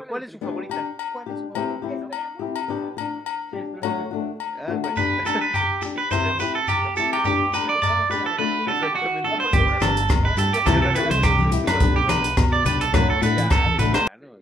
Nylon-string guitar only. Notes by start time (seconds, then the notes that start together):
0.41 B3 D4 G4
0.69 D4 G4
1.26 D4 G4
1.55 E3 C4 E4 G4
1.82 C4 E4 G4
2.39 C4 E4 G4
2.68 B3 D4 G4
2.97 D4, muted nylon-string guitar stroke
3.53 D4 G4
3.82 F#3 A3 D4 F#4
4.11 A3 D4 F#4
4.68 A3 D4 F#4
4.97 B3 D4 G4
5.25 D4 G4
5.82 D4 G4
6.11 E3 C4 E4 G4
6.39 C4 E4 G4
6.97 C4 E4 G4
7.25 B3 D4 G4
7.53 D4 G4
8.10 D4 G4
8.39 A3 D4 F#4
8.67 D4 F#4
9.24 D4 F#4
9.53 B3 D4 G4
9.81 D4 G4
10.38 G4, muted nylon-string guitar stroke
10.66 E3 C4 E4 G4
10.95 C4 E4 G4
11.52 C4 E4 G4
11.80 B3 D4 G4
12.07 D4 G4
12.64 D4 G4
12.93 F#3 A3 D4 F#4
13.21 A3 D4 F#4
13.78 A3 D4 F#4